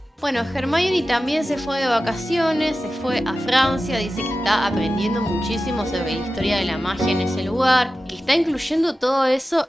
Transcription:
0.34 0.88 F#2 soft
0.34 1.47 A#3 soft
0.34 0.42 C#5 medium
0.63 0.71 A#4 soft
0.90 1.41 C#4 soft
0.90 1.41 F#4 soft
0.90 1.42 A#4 soft
0.90 0.95 A#5 medium
1.05 1.45 G#5 soft
1.45 1.99 F#3 soft
1.45 1.96 C#4 soft
1.45 1.96 F#4 soft
1.45 1.96 A#4 soft
1.45 1.58 A#5 medium
1.59 2.02 G#5 medium
2.00 2.53 A#2 soft
2.00 2.56 F#3 soft
2.00 2.57 F#5 medium
2.54 3.10 A#3 soft
2.54 3.05 C#4 soft
2.54 3.05 F#4 soft
2.54 3.05 A#4 soft
2.54 2.68 F5 medium
2.69 3.08 D#5 medium
3.08 3.61 G#2 medium
3.08 3.61 F3 medium
3.08 3.58 C#4 soft
3.08 3.59 F4 soft
3.08 3.59 B4 soft
3.08 3.18 C#5 medium
3.36 3.44 F5 medium
3.62 4.15 A#1 medium
3.62 4.18 F#3 medium
3.62 3.71 D#5 medium
3.90 3.98 C#5 medium
4.16 4.72 A#3 medium
4.16 4.67 C#4 soft
4.16 4.67 F#4 soft
4.16 4.67 A#4 soft
4.16 4.32 C#6 loud
4.31 4.45 B5 medium
4.44 4.70 A#5 medium
4.70 5.24 B1 medium
4.70 5.27 G#3 medium
4.70 5.22 B3 soft
4.70 5.22 D#4 soft
4.70 5.23 G#4 soft
4.70 5.00 G#5 medium
4.98 5.27 B5 medium
5.26 5.80 C#2 medium
5.26 5.83 F#3 medium
5.26 5.53 A#5 medium
5.54 5.83 G#5 medium
5.81 6.36 A#3 soft
5.81 6.13 B3 medium
5.81 6.36 C#4 soft
5.81 6.36 A#4 soft
5.81 6.39 F#5 medium
6.11 6.41 A#3 medium
6.39 6.97 C#2 medium
6.39 6.78 G#3 soft
6.39 6.95 B3 soft
6.39 6.95 C#4 soft
6.39 6.96 G#4 soft
6.39 6.98 F5 medium
6.99 7.32 F#2 medium
6.99 7.32 F#3 medium
6.99 7.31 A#3 medium
6.99 7.32 A#3 medium
6.99 7.32 C#4 medium
6.99 7.32 F#4 medium
6.99 7.32 C#5 medium
6.99 7.32 F#5 medium

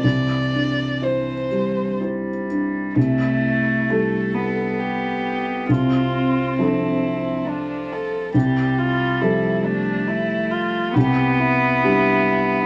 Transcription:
0.04 2.92 C2 soft
0.04 1.97 E3 soft
0.04 1.05 D5 soft
0.53 1.32 G2 soft
1.02 1.47 E4 soft
1.02 1.48 C5 soft
1.02 2.01 C5 soft
1.51 2.29 G3 soft
2.01 2.98 G3 soft
2.01 2.45 E4 soft
2.01 2.45 C5 soft
2.50 2.97 G2 soft
2.96 3.85 C2 soft
2.96 4.36 A3 medium
2.96 3.91 E4 soft
3.89 5.66 G3 soft
3.89 5.65 E4 soft
3.89 4.80 A4 soft
3.89 5.66 A4 soft
4.34 5.71 B3 medium
4.79 5.69 G4 soft
5.69 6.55 C2 soft
5.69 7.48 C4 medium
5.69 6.57 F4 soft
6.59 8.30 F3 soft
6.59 8.31 D4 soft
6.59 7.49 E4 soft
6.59 8.31 A4 soft
7.46 8.34 F3 medium
7.46 7.94 D4 soft
7.92 8.34 A4 soft
8.34 9.19 C2 soft
8.34 9.66 G3 medium
8.34 8.80 G4 soft
8.78 9.22 F4 soft
9.21 10.91 F3 soft
9.21 10.91 G3 soft
9.21 9.66 E4 soft
9.21 10.91 A4 soft
9.64 10.95 A3 medium
9.64 10.09 D4 soft
10.08 10.52 E4 soft
10.51 10.96 F4 soft
10.94 11.82 C2 soft
10.94 12.66 B3 medium
10.94 11.40 G4 soft
11.39 12.66 E4 medium
11.84 12.66 G3 soft
11.84 12.66 D4 soft
11.84 12.66 G4 soft

